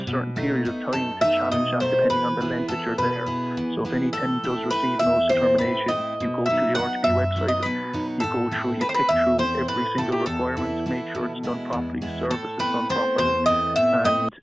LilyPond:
<<
  \new Staff \with { instrumentName = "Bouzouki" } { \time 7/8 \tempo 4 = 103 r4. a'8 e''8 dis''8 c''8 | b'4 a'8 b'4. r8 | a'4 b'8 e''8 c''8 b'8 dis''8~ | dis''8 e''8 fis''8 e''8. dis''16 b'8. r16 |
a'4 b'32 c''32 b'16 e''8 c''8 b'8 a'16 g'16 | a'2~ a'8 r4 | a'8 b'8 c''8 c''8 dis''8 e''8 dis''8 | }
  \new Staff \with { instrumentName = "Steel-string acoustic guitar" } { \time 7/8 b,8 <a b dis'>8 <a b dis'>8 fis,8 <a b dis'>8 b,8 <a b dis'>8 | e8 <b e' gis'>8 <b e' gis'>8 b,8 <b e' gis'>8 e8 <b e' gis'>8 | a,8 <a c' e'>8 <a c' e'>8 e,8 <a c' e'>8 a,8 <a c' e'>8 | b,8 <fis b dis'>8 <fis b dis'>8 fis,8 <fis b dis'>8 b,8 <fis b dis'>8 |
a,8 <a c' e'>8 <a c' e'>8 e,8 <a c' e'>8 a,8 <a c' e'>8 | e,8 <e b e'>8 <e b e'>8 b,8 <gis b e'>8 e,8 <gis b e'>8 | a,8 <a b c'>8 <a b c'>8 e,8 <a b c'>8 a,8 <a b c'>8 | }
>>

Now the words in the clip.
a certain period of time to challenge that, depending on the length that you're there. So if any tenant does receive an of termination, you go to the RTB website, you go through, you pick through every single requirement, make sure it's done properly, service is done properly, and